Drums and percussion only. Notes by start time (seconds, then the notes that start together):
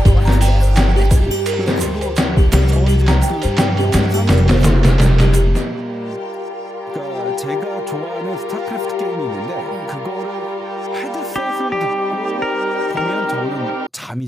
0.05 kick, ride, shaker
0.26 snare, shaker
0.41 open hi-hat, shaker
0.63 shaker
0.76 snare, ride, shaker
0.97 shaker
1.11 kick, ride, shaker
1.31 triangle, shaker
1.46 ride, shaker
1.67 snare, shaker
1.80 ride, shaker
2.01 ride, shaker
2.16 snare, ride, shaker
2.37 kick, shaker
2.52 snare, ride, triangle, shaker
2.72 ride, shaker
2.86 ride, shaker
3.06 snare, ride, shaker
3.22 ride, shaker
3.42 ride, shaker
3.57 snare, ride, shaker
3.77 ride, shaker
3.92 snare, ride, shaker
4.14 triangle, shaker
4.27 snare, ride, shaker
4.48 snare, ride, shaker
4.63 snare, ride, shaker
4.83 snare, ride, shaker
4.98 snare, ride, shaker
5.18 snare, ride, shaker
5.34 ride, shaker
5.55 snare, shaker